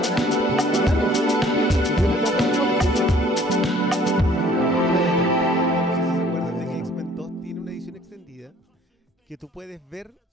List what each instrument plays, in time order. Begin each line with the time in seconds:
Already playing: string machine D4 A4 B4 F#5
0.04 shaker
0.17 tine electric piano A3 B3 D4 F#4 G4, snare, shaker
0.31 shaker
0.58 low woodblock, shaker
0.73 tine electric piano A3 B3 D4 F#4 G4, shaker
0.87 kick, shaker
1.13 tine electric piano A3 B3 D4 F#4 G4, shaker
1.29 shaker
1.42 snare, low woodblock, shaker
1.55 tine electric piano A3 B3 D4 F#4 G4
1.70 kick, shaker
1.85 shaker
1.96 tine electric piano F#3 A3 B3 D4 G4, kick, shaker
2.26 shaker
2.38 tine electric piano A3 B3 D4 F#4 G4, snare, shaker
2.53 shaker
2.80 kick, low woodblock, shaker
2.94 tine electric piano A3 B3 D4 F#4 G4, shaker
3.09 kick, shaker
3.37 shaker
3.49 tine electric piano F#3 A3 B3 D4 G4, shaker
3.63 tine electric piano F#3 A3 B3 D4 F#4, snare, shaker
3.91 low woodblock, shaker
4.05 tine electric piano F#3 A3 B3 D4 G4, shaker
4.17 tine electric piano F3 A3 C4, string machine F3 C4 E4 G4 A4, kick
4.22 tine electric piano E4 G4